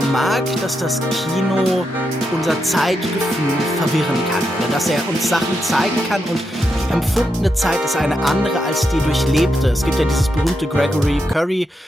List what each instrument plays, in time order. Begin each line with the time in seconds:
Already playing: analog synth pad C3 A#3 D#4, ambient pad C4 G4 D#5, riser
0.01 horn section C4 D#4 G4 A#4, kick, snare, closed hi-hat
0.29 horn section C4 D#4 G4 A#4
0.46 closed hi-hat
0.56 horn section C4 D#4 G4 A#4, kick, snare, closed hi-hat
0.73 closed hi-hat
1.01 horn section C4 D#4 G4 A#4, closed hi-hat
1.11 kick, snare, closed hi-hat
1.29 closed hi-hat
1.56 horn section C4 D#4 G4 A#4
1.66 kick, snare, closed hi-hat
1.94 horn section C4 D#4 G4 A#4
2.11 closed hi-hat
2.21 analog synth pad F3 D#4 G4 A4, horn section D#4 F4 G4 A4, ambient pad F4, kick, snare, closed hi-hat
2.44 ambient pad A5
2.49 horn section D#4 F4 G4 A4, snare
2.66 closed hi-hat
2.75 horn section D#4 F4 G4 A4, ambient pad C5, kick, snare, closed hi-hat
3.04 snare
3.20 horn section D#4 F4 G4 A4, closed hi-hat
3.31 ambient pad G5, kick, snare, closed hi-hat
3.49 closed hi-hat
3.59 snare
3.76 horn section D#4 F4 G4 A4
3.86 kick, snare, closed hi-hat
4.14 snare
4.32 closed hi-hat
4.41 horn section D#4 F4 G4 A4, kick, snare, closed hi-hat
4.59 snare
4.69 horn section D#4 F4 G4 A4, snare
4.86 snare, closed hi-hat
4.96 horn section D#4 F4 G4 A4, kick, snare, closed hi-hat
5.14 snare, closed hi-hat
5.24 snare
5.42 horn section D#4 F4 G4 A4, snare, closed hi-hat
5.52 kick, snare
5.69 snare, closed hi-hat
5.79 snare
5.96 horn section D#4 F4 G4 A4, snare, closed hi-hat
6.25 snare
6.35 snare
6.52 snare
6.55 snare
6.57 snare
6.60 wobble bass C2, horn section C4 D#4 G4, analog synth pad D#5 C6, kick, snare, crash
6.62 ambient pad C4, horn section A#4, analog synth pad A#4, snare, closed hi-hat
6.67 snare
6.71 snare
6.75 ambient pad G4, snare
6.80 closed hi-hat
6.90 slap bass A#1, horn section C4 D#4 G4 A#4
7.07 ambient pad D#5, kick, closed hi-hat
7.16 horn section C4 D#4 G4 A#4, clap, closed hi-hat
7.34 closed hi-hat
7.45 kick
7.62 horn section C4 D#4 G4 A#4
7.72 closed hi-hat
7.89 closed hi-hat
8.00 slap bass C2
8.17 horn section C4 D#4 G4 A#4
8.27 clap, closed hi-hat
8.72 closed hi-hat
8.82 horn section C4 D#4 G4 A#4, kick, closed hi-hat
9.00 wobble bass C2, cross-stick, closed hi-hat
9.10 horn section C4 D#4 G4 A#4
9.27 closed hi-hat
9.37 wobble bass C2, horn section C4 D#4 G4 A#4, clap, closed hi-hat
9.55 closed hi-hat
9.65 kick
9.82 horn section C4 D#4 G4 A#4
9.92 closed hi-hat
10.10 closed hi-hat
10.20 kick
10.37 horn section C4 D#4 G4 A#4, kick, cross-stick
10.47 clap, closed hi-hat
10.75 slap bass G2, horn section C4 D#4 G4 A#4
10.92 closed hi-hat
11.02 wobble bass F1, horn section D#4 F4 G4 A4, analog synth pad A4 G5 D#6, kick, closed hi-hat
11.19 closed hi-hat
11.30 slap bass D#1, horn section D#4 F4 G4 A4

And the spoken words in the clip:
mag, dass das Kino unser Zeitgefühl verwirren kann oder dass er uns Sachen zeigen kann und die empfundene Zeit ist eine andere als die durchlebte. Es gibt ja dieses berühmte Gregory Curry